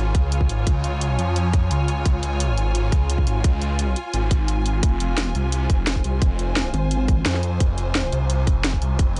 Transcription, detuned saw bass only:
0.00 0.13 G#1 loud
0.15 0.48 C#2 loud
0.49 0.65 G#1 loud
0.67 0.83 C#2 loud
0.84 1.17 C#2 loud
1.19 1.69 F2 loud
1.71 2.04 C#2 loud
2.06 2.21 C#2 medium
2.23 2.56 C#2 medium
2.58 2.91 G#1 loud
2.92 3.26 C#2 medium
3.27 3.43 G#1 loud
3.44 3.60 C#2 medium
3.62 3.95 C#2 loud
4.14 4.82 G#1 medium
4.83 4.99 F1 medium
5.00 5.34 F1 loud
5.35 5.68 C2 loud
5.70 6.03 F1 loud
6.04 6.20 C2 loud
6.22 6.38 F1 loud
6.39 6.72 F1 loud
7.26 7.59 F2 loud
7.60 7.76 F1 loud
7.78 8.11 F1 loud
8.12 8.46 C2 medium
8.47 8.80 F1 loud
8.82 8.98 C2 loud
8.99 9.15 F1 medium

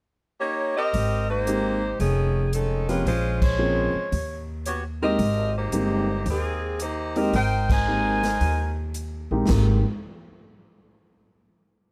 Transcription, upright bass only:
0.94 1.96 G#1 medium
2.00 3.02 F1 medium
3.06 3.91 A#1 medium
3.95 muted upright bass stroke soft
4.12 5.15 D#2 medium
5.19 5.69 G#1 medium
5.72 6.22 G1 medium
6.26 7.29 D#2 medium
7.33 8.37 G#1 medium
8.41 9.27 D#2 medium
9.31 9.47 A#1 medium
9.48 9.82 G#1 medium

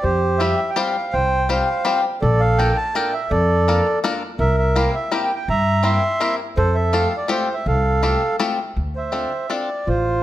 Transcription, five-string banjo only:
0.40 0.59 G3 medium
0.40 0.59 C4 medium
0.40 0.59 F4 medium
0.40 0.59 G4 medium
0.40 0.59 C5 medium
0.76 0.95 G3 medium
0.76 0.95 C4 medium
0.76 0.95 F4 medium
0.76 0.95 G4 medium
0.76 0.96 C5 medium
1.49 1.68 G3 medium
1.49 1.68 C4 medium
1.49 1.68 F4 medium
1.49 1.68 G4 medium
1.49 1.68 C5 medium
1.85 2.04 G3 medium
1.85 2.04 C4 medium
1.85 2.04 F4 medium
1.85 2.04 G4 medium
1.85 2.04 C5 medium
2.59 2.77 A#3 medium
2.59 2.77 D4 medium
2.59 2.77 F4 medium
2.59 2.77 A4 medium
2.59 2.77 A#4 medium
2.95 3.13 A#3 medium
2.95 3.13 D4 medium
2.95 3.13 F4 medium
2.95 3.14 A4 medium
2.95 3.14 A#4 medium
3.68 3.86 A#3 medium
3.68 3.86 D4 medium
3.68 3.86 F4 medium
3.68 3.86 A4 medium
3.68 3.86 A#4 medium
4.04 4.22 A#3 medium
4.04 4.22 D4 medium
4.04 4.22 F4 medium
4.04 4.22 A4 medium
4.04 4.22 A#4 loud
4.76 4.95 A#3 medium
4.76 4.94 C4 medium
4.76 4.95 E4 medium
4.76 4.95 G4 medium
4.76 4.95 A#4 medium
5.12 5.30 A#3 medium
5.12 5.30 C4 medium
5.12 5.30 E4 medium
5.12 5.30 G4 medium
5.12 5.30 A#4 medium
5.83 6.03 A#3 medium
5.83 6.02 C4 medium
5.83 6.02 E4 medium
5.83 6.02 G4 medium
5.83 6.02 A#4 medium
6.20 6.39 A#3 medium
6.20 6.39 C4 medium
6.20 6.39 E4 medium
6.20 6.39 G4 medium
6.20 6.39 A#4 medium
6.93 7.12 A3 medium
6.93 7.12 C4 medium
6.93 7.12 F4 medium
6.93 7.12 G4 medium
6.93 7.12 A4 medium
7.28 7.48 A3 medium
7.28 7.48 C4 medium
7.28 7.48 F4 medium
7.28 7.48 G4 medium
7.28 7.48 A4 medium
8.03 8.21 A3 medium
8.03 8.22 C4 medium
8.03 8.22 F4 medium
8.03 8.22 G4 medium
8.03 8.22 A4 medium
8.39 8.58 A3 medium
8.39 8.58 C4 medium
8.39 8.59 F4 medium
8.39 8.59 G4 medium
8.39 8.58 A4 medium
9.12 9.32 C4 medium
9.12 9.32 D4 medium
9.12 9.32 F4 medium
9.12 9.32 A4 medium
9.50 9.69 C4 medium
9.50 9.69 D4 medium
9.50 9.69 F4 medium
9.50 9.69 A4 medium

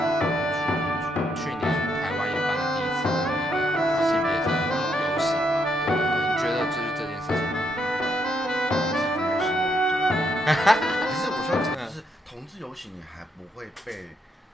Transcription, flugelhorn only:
0.00 0.22 E4 medium
0.23 1.12 D4 medium
1.64 1.86 A3 medium
1.86 2.11 A3 medium
2.10 2.34 B3 medium
2.34 2.59 B3 medium
2.57 2.83 C4 medium
2.81 3.06 B3 medium
3.05 3.31 C4 medium
3.30 3.53 D4 medium
3.52 3.76 F#4 medium
3.74 3.97 E4 medium
3.98 4.45 E4 loud
4.44 4.70 B3 medium
4.68 4.87 C4 medium
4.85 4.94 E4 medium
4.92 5.18 D4 medium
5.17 5.66 E4 medium
5.64 5.87 D4 medium
5.88 6.09 F#4 medium
6.10 6.36 F#4 medium
6.34 6.61 E4 medium
6.59 7.03 D4 medium
7.29 7.51 A3 medium
7.54 7.75 A3 medium
7.76 7.98 B3 medium
7.99 8.25 B3 medium
8.23 8.46 C4 medium
8.44 8.70 B3 medium
8.68 8.94 C4 medium
8.92 9.18 D4 medium
9.16 9.41 E4 medium
9.39 10.12 F#4 medium
10.10 10.83 A3 medium
10.81 11.06 B3 medium
11.05 11.28 C4 medium
11.28 11.55 C4 medium
11.53 11.74 D4 medium

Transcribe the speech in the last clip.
没错没错。去年台湾也办了第一次的那个跨性别的游行嘛，对对对，你觉得就是这件事情如何？我我自己觉得游行越来越多了。对，可是我需要讲就是同志游行，你还不会被